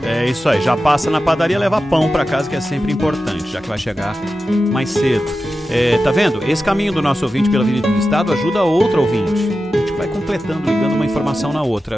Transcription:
\new Staff \with { instrumentName = "Nylon-string guitar" } { \clef bass \time 4/4 \key e \major \tempo 4 = 62 << { b'8 a'8 gis'4 fis'4 dis'4 | e'4 gis'4 a'8 b'4. | cis''8 b'8 a'4 gis'4 e'4 | } \\ { dis16 e16 fis16 e16 dis16 cis16 b,16 cis16 dis16 e16 fis16 gis16 fis4 | e16 fis16 gis16 fis16 e8 dis16 e16 fis8 dis16 e16 fis8 gis16 a16 | gis4 fis16 e16 gis16 fis16 e16 dis16 e16 fis16 gis16 a16 b16 cis'16 | } >> }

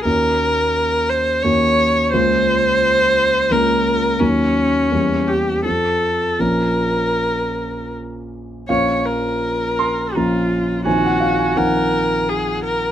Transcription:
<<
  \new Staff \with { instrumentName = "Viola" } { \time 3/4 \key bes \minor \tempo 4 = 85 bes'4. c''8 des''4 | c''2 bes'4 | des'4. g'8 a'4 | bes'2 r4 |
des''8 bes'4. f'4 | ges'4 bes'4 aes'8 bes'8 | }
  \new Staff \with { instrumentName = "Grand piano" } { \time 3/4 \key bes \minor r2. | r2. | r2. | r2. |
f''4. c'''8 bes''4 | aes''16 ges''16 f''16 aes''16 ges''2 | }
  \new Staff \with { instrumentName = "Grand piano" } { \time 3/4 \key bes \minor <ees, bes des' ges'>2 <ees, bes des' ges'>4 | <des, bes des' f'>2 <des, bes des' f'>4 | <ees, ges bes ees'>4 <e, g bes cis'>4 <f, f c'>4 | <bes,, f bes des'>2. |
<bes,, f bes des'>2 <bes,, f bes des'>4 | <bes,, ees c' ees'>4 <bes,, ees c' ees'>2 | }
>>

